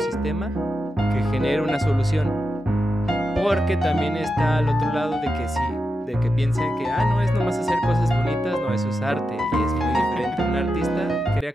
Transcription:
0.13 C#2
0.55 F3 B3 C#4 D#4
0.97 G#1 G#2 F5
1.24 G#4
1.39 F3 B3 C#4 D#4 B4
1.68 F5
1.81 G#1
2.24 F3 B3 C#4 D#4
2.66 G#1 G#2
3.08 F3 B3 C#4 D#4 F5
3.36 D5
3.50 F2 D#5
3.81 F#5
3.93 F3 G#3 D#4
3.98 F5
4.24 G#5
4.36 A#1 D3 A#5
4.67 A5
4.82 G#3 A#3 D4 G#5
5.12 F#5
5.26 D#2 F5
5.56 A#5
5.69 F#3 C#4 D#4
6.13 A#1
6.55 F#3 C#4 D#4 B5
6.85 A5
6.97 A#1 A#5
7.27 C#5
7.39 F#3 C#4 D#4 F5
7.68 A#5
7.83 A#1 A#2 G#5
8.10 F5
8.25 F#3 C#4 D#4 C#5
8.53 C5
8.67 G#2
9.09 G#3 A#3 C4 F#4
9.39 B5
9.52 D#2 D#3 C6
9.81 G#5
9.94 G#3 A#3 C4 F#4 A#5
10.23 F#5
10.38 C#2 F3 F5
10.68 G#4
10.81 F3 B3 C#4 D#4 B4
11.10 D#5
11.25 G#1 F5

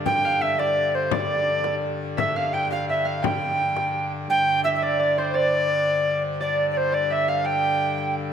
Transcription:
Already playing: D5 F5
0.06 G2 D3 G5, frame drum
0.25 F5
0.41 E5, frame drum
0.59 D5, frame drum
0.77 frame drum
0.95 C5
1.11 D5, frame drum
1.47 frame drum
1.64 frame drum
1.82 frame drum
2.17 E5, frame drum
2.36 F5
2.53 G5, frame drum
2.71 F5, frame drum
2.89 E5, frame drum
3.05 F5
3.22 G5, frame drum
3.42 frame drum
3.59 frame drum
3.77 frame drum
4.29 G2 D3 G5
4.64 E5
4.75 E5
4.82 D5
5.00 D5
5.18 C5
5.34 D5
6.41 D5
6.71 D5
6.77 C5
6.92 D5
7.10 E5
7.28 F5
7.44 G5
7.98 G5

